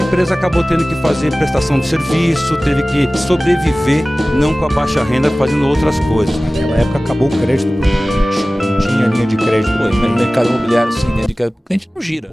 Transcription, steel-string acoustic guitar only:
0.00 0.26 C3 medium
0.00 0.26 E3 medium
0.00 0.26 G3 medium
0.00 0.26 C4 medium
0.00 0.26 E4 medium
0.00 0.25 C5 medium
0.26 0.51 G3 soft
0.26 0.53 C4 soft
0.26 0.53 E4 soft
0.26 0.53 C5 soft
0.52 0.79 G3 medium
0.52 0.78 C4 medium
0.52 0.77 E4 soft
0.52 0.77 C5 medium
0.78 1.03 G3 soft
0.78 1.04 C4 soft
0.78 1.04 E4 soft
0.78 1.04 C5 soft
1.04 1.31 C3 medium
1.04 1.31 E3 medium
1.04 1.31 G3 medium
1.04 1.31 C4 medium
1.04 1.30 E4 medium
1.04 1.29 C5 medium
1.30 1.56 G3 soft
1.30 1.56 C4 soft
1.30 1.57 E4 soft
1.30 1.57 C5 soft
1.56 1.83 C3 medium
1.56 1.83 F3 medium
1.56 1.82 A3 medium
1.56 1.82 C4 medium
1.56 1.81 F4 medium
1.56 1.80 A4 medium
1.82 2.07 A3 soft
1.82 2.08 C4 soft
1.82 2.07 F4 soft
1.82 2.08 A4 soft
2.08 2.35 C3 medium
2.08 2.35 F3 medium
2.08 2.36 A3 medium
2.08 2.35 C4 medium
2.08 2.34 F4 medium
2.08 2.33 A4 medium
2.34 2.58 A3 soft
2.34 2.59 C4 soft
2.34 2.60 F4 soft
2.34 2.61 A4 soft
2.60 2.87 A3 medium
2.60 2.87 C4 medium
2.60 2.87 F4 medium
2.60 2.86 A4 medium
2.87 3.13 A3 soft
2.87 3.13 C4 soft
2.87 3.14 F4 soft
2.87 3.13 A4 soft
3.13 3.40 C3 medium
3.13 3.40 F3 medium
3.13 3.40 A3 medium
3.13 3.39 C4 medium
3.13 3.38 F4 medium
3.13 3.38 A4 medium
3.39 3.65 A3 soft
3.39 3.65 C4 soft
3.39 3.65 F4 soft
3.39 3.65 A4 medium
3.65 3.92 D3 medium
3.65 3.93 A3 medium
3.65 3.91 D4 medium
3.65 3.91 F#4 medium
3.65 3.90 A4 medium
3.91 4.17 D4 soft
3.91 4.17 F#4 soft
3.91 4.18 A4 soft
4.17 4.44 D3 medium
4.17 4.45 A3 medium
4.17 4.45 D4 medium
4.17 4.44 F#4 medium
4.17 4.43 A4 medium
4.44 4.69 D4 soft
4.44 4.71 F#4 soft
4.44 4.71 A4 soft
4.70 4.97 A3 medium
4.70 4.97 D4 medium
4.70 4.97 F#4 medium
4.70 4.96 A4 medium
4.97 5.23 D4 soft
4.97 5.23 F#4 soft
4.97 5.23 A4 medium
5.24 5.50 D3 medium
5.24 5.50 A3 medium
5.24 5.49 D4 medium
5.24 5.49 F#4 medium
5.24 5.47 A4 medium
5.49 5.76 D4 soft
5.49 5.76 F#4 soft
5.49 5.75 A4 medium
5.76 6.02 D#3 medium
5.76 6.02 G3 medium
5.76 6.01 D#4 medium
5.76 6.01 G4 medium
5.76 6.00 A#4 medium
6.01 6.26 D#4 soft
6.01 6.27 G4 soft
6.01 6.27 A#4 soft
6.27 6.54 D#3 medium
6.27 6.54 G3 medium
6.27 6.54 D#4 medium
6.27 6.53 G4 medium
6.27 6.52 A#4 medium
6.53 6.77 D#4 soft
6.53 6.78 G4 medium
6.53 6.79 A#4 soft
6.77 7.05 G3 medium
6.77 7.05 D#4 medium
6.77 7.05 G4 medium
6.77 7.04 A#4 medium
7.05 7.30 D#4 soft
7.05 7.30 G4 medium
7.05 7.30 A#4 medium
7.30 7.57 D#3 medium
7.30 7.58 G3 medium
7.30 7.57 D#4 medium
7.30 7.56 G4 medium
7.30 7.55 A#4 medium
7.56 7.83 D#4 medium
7.56 7.82 G4 soft
7.56 7.83 A#4 medium
7.82 8.09 G3 medium
7.82 8.09 D4 medium
7.82 8.08 G4 medium
7.82 8.07 B4 medium
8.08 8.33 D4 soft
8.08 8.34 G4 soft
8.08 8.35 B4 medium
8.34 8.61 G3 medium
8.34 8.61 D4 medium
8.34 8.60 G4 medium
8.34 8.59 B4 medium
8.60 8.86 D4 soft
8.60 8.86 G4 soft
8.60 8.86 B4 soft
8.85 9.13 A2 medium
8.85 9.13 F3 medium
8.85 9.14 A3 medium
8.85 9.13 C4 medium
8.85 9.13 F4 medium
8.85 9.12 A4 medium
9.13 9.38 A3 soft
9.13 9.38 C4 soft
9.13 9.39 F4 soft
9.13 9.39 A4 medium
9.39 9.66 A3 medium
9.39 9.65 C4 medium
9.39 9.64 F4 medium
9.39 9.64 A4 medium
9.65 9.92 A3 soft
9.65 9.92 C4 soft
9.65 9.91 F4 medium
9.65 9.92 A4 medium
9.91 10.18 A#2 medium
9.91 10.18 F3 medium
9.91 10.19 A#3 medium
9.91 10.18 D4 medium
9.91 10.17 F4 medium
9.91 10.16 A#4 medium
10.17 10.43 A#3 soft
10.17 10.44 D4 soft
10.17 10.45 F4 soft
10.17 10.44 A#4 soft
10.44 10.71 A#3 medium
10.44 10.70 D4 medium
10.44 10.70 F4 medium
10.44 10.69 A#4 medium
10.70 10.97 A#3 soft
10.70 10.96 D4 soft
10.70 10.97 F4 soft
10.70 10.97 A#4 soft
10.97 11.23 C3 medium
10.97 11.23 E3 medium
10.97 11.23 G3 medium
10.97 11.23 C4 medium
10.97 11.23 E4 medium
10.97 11.22 C5 medium

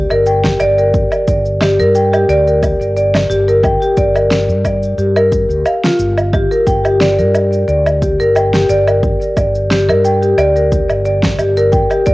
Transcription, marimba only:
0.11 0.25 A#4 loud
0.27 0.44 G5 loud
0.44 0.59 G4 medium
0.60 0.77 D5 loud
0.78 0.87 A#4 medium
1.28 1.60 D5 medium
1.61 1.72 G4 medium
1.80 1.94 A#4 loud
1.95 2.12 G5 loud
2.13 2.28 G4 medium
2.29 2.45 D5 loud
2.48 2.56 A#4 medium
2.97 3.29 D5 medium
3.30 3.40 G4 medium
3.48 3.62 A#4 loud
3.63 3.81 G5 loud
3.82 3.97 G4 medium
3.97 4.14 D5 loud
4.15 4.24 A#4 medium
4.65 4.97 D5 medium
4.98 5.09 G4 medium
5.16 5.30 A#4 loud
5.32 5.49 A#4 medium
5.65 5.83 F5 medium
5.84 5.99 F4 medium
6.33 6.44 G4 medium
6.51 6.65 A#4 medium
6.67 6.84 G5 loud
6.85 7.00 G4 medium
7.00 7.17 D5 loud
7.19 7.28 A#4 medium
7.68 8.00 D5 medium
8.02 8.12 G4 medium
8.20 8.34 A#4 loud
8.35 8.53 G5 medium
8.54 8.69 G4 medium
8.69 8.86 D5 loud
8.87 8.96 A#4 medium
9.37 9.69 D5 medium
9.71 9.81 G4 medium
9.89 10.03 A#4 loud
10.04 10.22 G5 loud
10.23 10.37 G4 medium
10.38 10.54 D5 loud
10.56 10.65 A#4 medium
11.05 11.37 D5 medium
11.39 11.49 G4 medium
11.57 11.71 A#4 loud
11.72 11.90 G5 loud
11.90 12.05 G4 medium
12.06 12.14 D5 loud

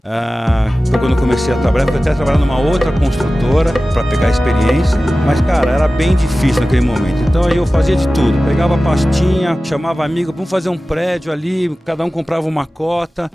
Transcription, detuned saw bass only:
0.47 1.17 B1 loud
1.18 1.64 C#2 medium
1.64 3.04 F#1 loud
3.05 3.27 C#2 medium
3.29 4.00 F#1 medium
3.99 4.21 B1 medium
4.22 4.92 C#2 loud
4.93 5.39 D#2 medium
5.39 6.79 B1 loud
6.81 7.03 D#2 medium
7.04 7.74 G#1 medium
7.74 9.34 C#2 loud

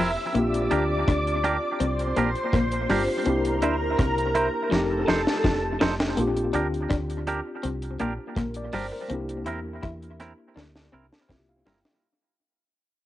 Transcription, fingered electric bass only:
0.00 0.15 F1 medium
0.35 0.67 A#1 loud
0.72 1.04 D2 loud
1.08 1.57 D2 medium
1.81 2.13 C2 loud
2.17 2.33 A#1 medium
2.53 2.85 A#1 loud
2.90 3.06 G1 medium
3.26 3.63 C2 loud
3.63 3.95 D2 medium
3.99 4.48 C2 medium
4.72 5.04 F1 loud
5.09 5.25 F1 medium
5.45 5.77 F1 medium
5.82 6.14 F1 medium
6.18 6.50 A#1 loud
6.54 6.86 D2 medium
6.91 7.40 D2 medium
7.65 7.97 C2 loud
8.01 8.17 A#1 medium
8.37 8.69 A#1 medium
8.74 8.90 G1 medium
9.10 9.47 C2 loud
9.47 9.79 E2 medium
9.83 10.32 E2 loud
10.56 10.89 D2 loud
10.93 11.10 C2 medium
11.30 11.62 C2 medium
11.66 11.83 G1 medium

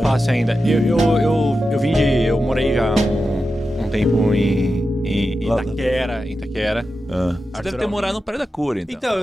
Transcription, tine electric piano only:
0.00 0.94 G#4 medium
0.00 1.62 C#5 medium
0.00 1.00 F5 medium
0.64 4.01 G#3 medium
0.64 4.01 A#3 soft
0.64 4.02 C#4 soft
0.69 2.63 F4 medium
1.00 1.58 F5 medium
1.62 1.91 C#5 medium
1.94 2.63 G#4 medium
1.94 2.56 D#5 medium
2.62 4.00 F4 soft
2.62 4.00 G#4 soft
2.62 3.62 C#5 medium
4.01 8.21 A#2 medium
4.01 8.21 A#3 soft
4.01 8.21 C4 medium
4.01 8.21 C#4 medium
4.01 8.21 G#4 medium
4.01 8.21 A#4 medium

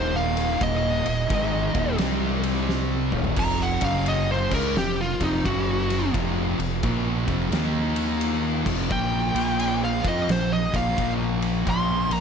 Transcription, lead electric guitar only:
0.00 0.15 C5 loud
0.16 0.60 F5 medium
0.63 1.96 D#5 loud
3.39 3.61 A#5 loud
3.63 3.84 F#5 loud
3.85 4.06 F5 loud
4.08 4.30 D#5 loud
4.32 4.53 C5 loud
4.53 4.75 A#4 loud
4.78 4.99 G4 loud
5.01 5.22 F4 loud
5.23 5.45 D#4 loud
5.45 6.12 F#4 loud
8.92 9.80 G5 loud
9.85 10.06 F5 medium
10.08 10.29 D#5 loud
10.32 10.52 C5 loud
10.53 10.74 D#5 loud
10.76 11.12 F5 loud
11.70 12.12 C6 loud
12.13 12.20 A#5 loud

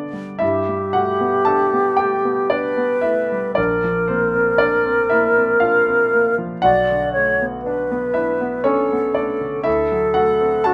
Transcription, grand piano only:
0.00 0.38 G2 soft
0.00 0.30 D3 soft
0.00 0.44 B3 soft
0.00 0.44 D4 soft
0.00 0.40 D5 medium
0.13 0.41 G3 soft
0.39 3.53 G2 medium
0.39 0.90 E4 medium
0.39 0.93 E5 medium
0.69 1.11 G3 soft
0.93 1.37 A3 soft
0.93 1.44 F#4 medium
0.93 1.46 F#5 medium
1.21 1.63 B3 soft
1.45 1.89 D4 soft
1.45 1.96 A4 medium
1.45 1.99 A5 medium
1.73 2.15 B3 soft
1.97 2.42 A3 soft
1.97 2.48 G4 medium
1.97 2.51 G5 medium
2.25 2.68 B3 soft
2.50 3.01 D4 medium
2.50 3.04 D5 medium
2.77 3.20 B3 soft
3.01 3.46 A3 soft
3.01 3.52 E4 medium
3.01 3.55 E5 medium
3.32 3.58 G3 soft
3.55 6.60 A#1 soft
3.55 4.05 D4 medium
3.55 4.08 D5 medium
3.84 4.25 F3 soft
4.08 4.51 A#3 soft
4.08 4.33 C4 soft
4.08 4.60 C5 medium
4.35 4.76 C4 soft
4.58 5.07 D4 medium
4.58 5.10 D5 medium
4.86 5.27 C4 soft
5.09 5.53 A#3 soft
5.09 5.58 E4 medium
5.09 5.61 E5 medium
5.37 5.78 C4 soft
5.60 6.03 D4 soft
5.60 6.09 F4 medium
5.60 6.12 F5 medium
5.88 6.29 C4 soft
6.14 6.54 A#3 soft
6.38 6.64 F3 soft
6.62 9.63 B1 medium
6.62 8.12 F#4 medium
6.62 8.15 F#5 medium
6.90 7.30 D3 soft
7.16 7.56 A3 soft
7.42 7.81 B3 soft
7.66 8.06 D4 soft
7.91 8.32 B3 soft
8.14 8.57 D4 soft
8.14 8.62 E4 medium
8.14 8.66 E5 medium
8.41 8.81 B3 soft
8.64 9.12 C#4 medium
8.64 9.06 D4 soft
8.64 9.15 C#5 medium
8.93 9.32 B3 soft
9.14 9.57 A3 soft
9.14 9.63 D4 soft
9.14 9.66 D5 medium
9.41 9.66 D3 soft
9.63 10.73 D2 soft
9.63 10.12 E4 medium
9.63 10.15 E5 medium
9.92 10.32 F#3 soft
10.14 10.56 A3 soft
10.14 10.61 F#4 medium
10.14 10.65 F#5 medium
10.41 10.73 C4 soft
10.64 10.73 D4 soft
10.64 10.73 A4 medium
10.64 10.73 A5 medium

